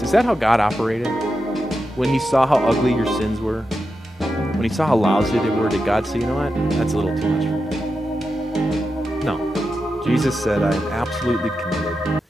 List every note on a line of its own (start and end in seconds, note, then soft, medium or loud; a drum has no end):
0.00 0.19 C2 medium
0.00 0.17 A#3 medium
0.00 0.17 C4 medium
0.00 0.17 C#4 soft
0.00 0.18 E4 medium
0.00 0.18 G4 medium
0.00 ride soft
0.20 0.69 A#1 medium
0.20 kick soft
0.20 ride medium
0.70 1.19 G1 medium
0.70 kick soft
0.70 snare medium
0.70 hi-hat pedal medium
0.70 ride medium
1.04 1.67 G#3 medium
1.04 1.68 C4 medium
1.04 1.68 D#4 medium
1.04 1.68 F4 medium
1.04 1.21 A#4 medium
1.04 ride medium
1.21 1.69 F1 medium
1.21 2.02 G#4 medium
1.21 kick soft
1.21 ride medium
1.54 snare soft
1.70 2.19 A#1 medium
1.70 kick soft
1.70 snare medium
1.70 hi-hat pedal medium
1.70 ride medium
2.04 2.67 A#4 loud
2.04 snare soft
2.04 ride medium
2.21 2.69 G#1 medium
2.21 kick soft
2.55 3.18 G#3 medium
2.55 3.18 C4 medium
2.55 3.18 D#4 medium
2.55 3.18 F4 medium
2.55 3.19 G4 medium
2.55 ride medium
2.71 3.19 A#1 loud
2.71 3.04 G#4 medium
2.71 kick soft
2.71 snare medium
2.71 hi-hat pedal medium
2.71 ride medium
3.07 3.16 C5 loud
3.21 3.69 C2 medium
3.21 kick soft
3.21 ride medium
3.70 4.19 F2 medium
3.70 kick soft
3.70 snare medium
3.70 hi-hat pedal medium
3.70 ride medium
4.05 ride soft
4.19 4.69 E2 medium
4.19 4.51 A#3 medium
4.19 4.51 C4 medium
4.19 4.52 C#4 medium
4.19 4.52 E4 medium
4.19 4.52 G4 medium
4.19 snare medium
4.37 mid tom medium
4.54 high tom medium
4.69 5.18 G2 medium
4.69 hi-hat pedal medium
4.69 high tom medium
4.87 high tom medium
5.04 5.67 G#3 medium
5.04 5.67 C4 medium
5.04 5.68 D#4 medium
5.04 5.55 F4 medium
5.04 5.68 G4 medium
5.04 5.52 A#4 loud
5.04 high tom loud
5.20 5.69 F2 medium
5.20 kick medium
5.20 crash medium
5.56 6.02 F4 medium
5.56 6.07 G#4 medium
5.70 6.19 C2 medium
5.70 kick soft
5.70 snare medium
5.70 hi-hat pedal medium
5.70 ride medium
6.04 6.21 C#4 medium
6.04 6.22 F4 medium
6.04 ride soft
6.20 6.69 C#2 medium
6.20 7.01 C4 medium
6.20 7.02 F4 medium
6.20 kick soft
6.20 ride medium
6.55 7.18 D#3 soft
6.55 7.18 G#3 medium
6.55 7.18 C4 medium
6.70 7.19 D#2 medium
6.70 kick soft
6.70 snare medium
6.70 hi-hat pedal soft
6.70 ride medium
7.07 9.02 C4 medium
7.07 9.05 D#4 medium
7.20 7.69 F2 medium
7.20 7.52 D#3 medium
7.20 7.52 G#3 medium
7.20 7.52 C4 medium
7.20 kick soft
7.20 ride medium
7.71 8.19 A#1 medium
7.71 kick soft
7.71 snare medium
7.71 hi-hat pedal medium
7.71 ride medium
8.20 8.69 G#1 medium
8.20 kick soft
8.20 ride medium
8.55 8.69 D#3 medium
8.55 8.70 G#3 medium
8.55 8.70 C4 medium
8.55 ride medium
8.70 9.19 C2 medium
8.70 kick soft
8.70 snare medium
8.70 hi-hat pedal medium
9.05 9.52 D#4 medium
9.05 9.57 G4 medium
9.05 ride soft
9.21 9.69 G#1 medium
9.21 kick soft
9.21 ride medium
9.55 10.02 F4 medium
9.55 10.05 G#4 loud
9.55 snare medium
9.55 ride medium
9.70 10.02 A#1 medium
9.70 hi-hat pedal soft
10.04 10.12 A#1 soft
10.04 10.20 D#3 medium
10.04 10.20 G#3 medium
10.04 10.21 C4 medium
10.04 10.16 G#4 medium
10.04 10.17 C5 medium
10.17 10.69 C2 medium
10.17 10.21 A#4 medium
10.21 11.01 G#4 medium
10.21 11.05 C5 loud
10.21 kick soft
10.21 ride medium
10.56 10.70 D#3 medium
10.56 10.70 G#3 medium
10.56 10.70 C4 medium
10.71 11.20 D#2 medium
10.71 kick soft
10.71 snare medium
10.71 hi-hat pedal soft
10.71 ride medium
11.05 12.19 C5 medium
11.05 12.19 D#5 loud
11.05 ride medium
11.21 11.70 F2 medium
11.21 kick soft
11.21 ride medium
11.71 12.19 D#2 medium
11.71 kick soft
11.71 snare medium
11.71 hi-hat pedal soft
11.71 ride medium
12.05 12.19 D#3 medium
12.05 12.19 G#3 medium
12.05 12.19 C4 medium
12.05 ride soft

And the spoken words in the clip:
Is that how God operated? When he saw how ugly your sins were, when he saw how lousy they were, did God say, you know what? That's a little too much for me? No. Jesus said, I am absolutely committed.